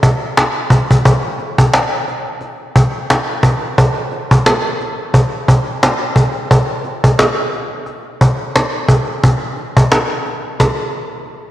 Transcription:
0.03 cajon bass
0.37 cajon slap
0.70 cajon bass
0.91 cajon bass
1.05 cajon bass
1.39 cajon slap
1.58 cajon bass
1.74 cajon slap
2.08 cajon slap
2.41 cajon slap
2.76 cajon bass
3.10 cajon slap
3.43 cajon bass
3.78 cajon bass
4.11 cajon slap
4.31 cajon bass
4.46 cajon slap
4.80 cajon slap
5.13 cajon bass, cajon slap
5.48 cajon bass
5.83 cajon slap
6.16 cajon bass
6.51 cajon bass
6.84 cajon slap
7.04 cajon bass
7.19 cajon slap
7.53 cajon slap
7.86 cajon slap
8.21 cajon bass
8.56 cajon slap
8.88 cajon bass
9.24 cajon bass
9.57 cajon slap
9.77 cajon bass
9.92 cajon slap
10.26 cajon slap
10.60 cajon bass, cajon slap

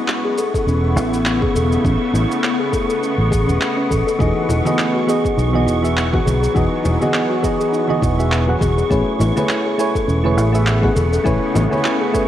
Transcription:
Already playing: C#3 A3 B3 E4 C#6
0.08 clap, shaker
0.25 G#4
0.38 A4, shaker
0.54 A4, kick, shaker
0.67 E1 C#4, shaker
0.96 A1 E4, shaker
1.14 shaker
1.26 clap, shaker
1.42 G#4, kick
1.55 E1 A4, shaker
1.71 A4, shaker
1.84 A1 C#4 D#5, kick, shaker
2.13 A1 E4, shaker
2.31 shaker
2.44 clap, shaker
2.60 G#4
2.73 A4, kick, shaker
2.89 A4, shaker
3.02 C#4, shaker
3.18 A1
3.31 G#4, kick, shaker
3.47 E1 C#4, shaker
3.61 clap, shaker
3.77 C#4
3.90 A1 A4, kick, shaker
4.07 A4, shaker
4.18 E1 E3 F#3 B3 D#4 F#4 G#4 D#5, kick, shaker
4.49 E1 E4, low conga, shaker
4.65 E3 B3 F#4 G#4 D#5, high conga, shaker
4.79 clap, shaker
4.95 F#4
5.07 E3 B3 F#4 G#4 D#5, shaker
5.24 G#4, kick, shaker
5.37 B1 D#4, shaker
5.53 E3 B3 F#4 G#4 D#5, high conga
5.66 E1 E4, shaker
5.82 E3 B3 F#4 G#4 E5, shaker
5.97 clap, shaker
6.12 E3 B3 F#4 G#4 F#5, kick, low conga
6.25 B1 G#4, high conga, shaker
6.42 G#4, shaker
6.54 E1 E3 B3 D#4 F#4 G#4 D#5, kick, shaker
6.84 E1 E4, low conga, shaker
7.00 E3 B3 F#4 G#4 D#5, high conga, shaker
7.14 clap, shaker
7.30 F#4
7.42 E3 B3 F#4 G#4 D#5, kick, shaker
7.60 G#4, shaker
7.72 D#4, shaker
7.88 E3 B3 F#4 G#4 D#5, high conga
8.02 E1 E4, kick, shaker
8.18 E3 B3 F#4 G#4 E5, shaker
8.32 clap, shaker
8.47 E3 B3 F#4 G#4 F#5, low conga
8.61 E1 G#4, kick, high conga, shaker
8.77 G#4, shaker
8.90 A1 C#3 A3 B3 C#4 E4 G#4 B4 C#5, kick, shaker
9.19 A1 E4, low conga, shaker
9.36 A3 E4 G#4 B4 C#5, high conga, shaker
9.49 clap, shaker
9.65 G#4
9.78 A3 E4 A4 B4 C#5 G#5, shaker
9.95 A4, kick, shaker
10.08 E1 C#4, shaker
10.24 A3 E4 G#4 B4 C#5, high conga
10.37 A1 E4, shaker
10.52 A3 E4 G#4 B4 E5, shaker
10.67 clap, shaker
10.82 A3 E4 G#4 B4 F#5, kick, low conga
10.96 E1 A4, high conga, shaker
11.13 A4, shaker
11.24 A1 A3 C#4 E4 B4 C#5 D#5 G#5, kick, shaker
11.55 A1 E4, low conga, shaker
11.70 A3 E4 B4 C#5 G#5, high conga, shaker
11.84 clap, shaker
12.01 G#4
12.12 A3 E4 A4 B4 C#5 G#5, kick, shaker

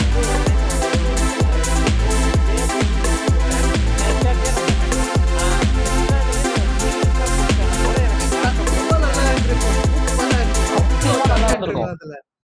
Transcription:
0.00 G2, shaker
0.11 B3 D4 G4, shaker
0.23 G1, open hi-hat, shaker
0.35 cross-stick, shaker
0.46 A1 C4 E4 A4, kick, shaker
0.59 shaker
0.70 A1, open hi-hat, shaker
0.82 C4 E4 G4, shaker
0.93 A1, kick, snare, shaker
1.06 shaker
1.17 A1 C4 E4 A4, open hi-hat, shaker
1.29 shaker
1.40 A1, kick, shaker
1.52 C4 E4 B4, shaker
1.64 A1, open hi-hat, shaker
1.75 C4 E4 G4, shaker
1.87 A2, kick, snare, shaker
1.99 C4 E4 A4, shaker
2.10 A1, open hi-hat, shaker
2.23 shaker
2.34 A1 C4 E4 A4, kick, shaker
2.46 shaker
2.57 A1, open hi-hat, shaker
2.69 C4 E4 G4, shaker
2.81 A1, kick, snare, shaker
2.93 shaker
3.04 A1 C4 E4 A4, cross-stick, open hi-hat, shaker
3.16 shaker
3.28 A1, kick, shaker
3.39 C4 E4 B4, shaker
3.51 A1, open hi-hat, shaker
3.63 C4 E4 G4, shaker
3.74 A2, kick, snare, shaker
3.86 C4 E4 A4, shaker
3.98 A1, open hi-hat, shaker
4.10 cross-stick, shaker
4.21 F1 C4 F4, kick, shaker
4.34 shaker
4.45 F1, open hi-hat, shaker
4.57 C4 F4 G4, shaker
4.68 F1, kick, snare, shaker
4.80 shaker
4.92 F1 C4 F4 A4, cross-stick, open hi-hat, shaker
5.04 shaker
5.15 F1, kick, shaker
5.27 C4 F4 C5, shaker
5.39 F1, open hi-hat, shaker
5.50 C4 F4 G4, shaker
5.62 F2, kick, snare, shaker
5.74 C4 F4 A4, shaker
5.86 F1, open hi-hat, shaker
5.98 shaker
6.09 F1 C4 F4 A4, kick, shaker
6.21 shaker
6.32 F1, open hi-hat, shaker
6.44 C4 F4 G4, shaker
6.56 F1, kick, snare, shaker
6.68 shaker
6.79 F1 C4 F4 A4, open hi-hat, shaker
6.91 shaker
7.03 F1, kick, shaker
7.14 C4 F4 C5, shaker
7.26 F1, open hi-hat, shaker
7.38 C4 F4 G4, shaker
7.49 F2, kick, snare, shaker
7.61 C4 F4 A4, shaker
7.73 F1, open hi-hat, shaker
7.85 cross-stick, shaker
7.96 A1 C4 E4 A4, kick, shaker
8.09 shaker
8.20 A1, open hi-hat, shaker
8.32 C4 E4 G4, shaker
8.43 A1, kick, snare, shaker
8.56 shaker
8.67 A1 C4 E4 A4, cross-stick, open hi-hat, shaker
8.79 shaker
8.90 A1, kick, shaker
9.02 C4 E4 B4, shaker
9.14 A1, open hi-hat, shaker
9.25 C4 E4 G4, shaker
9.37 A2, kick, snare, shaker
9.49 C4 E4 A4, shaker
9.61 A1, open hi-hat, shaker
9.73 shaker
9.84 A1 E4, kick, shaker
9.96 shaker
10.07 A1, cross-stick, open hi-hat, shaker
10.19 C4 E4 G4, shaker
10.31 A1, kick, snare, shaker
10.43 shaker
10.54 A1 C4 E4 A4, open hi-hat, shaker
10.66 shaker
10.78 A1, kick, shaker
10.89 C4 E4 B4, shaker
11.01 A2, open hi-hat, shaker
11.13 C4 E4 C5, shaker
11.25 A2 C4 E4 B4, kick, snare, shaker
11.36 snare, shaker
11.48 A1 C4 E4 G4, open hi-hat, shaker

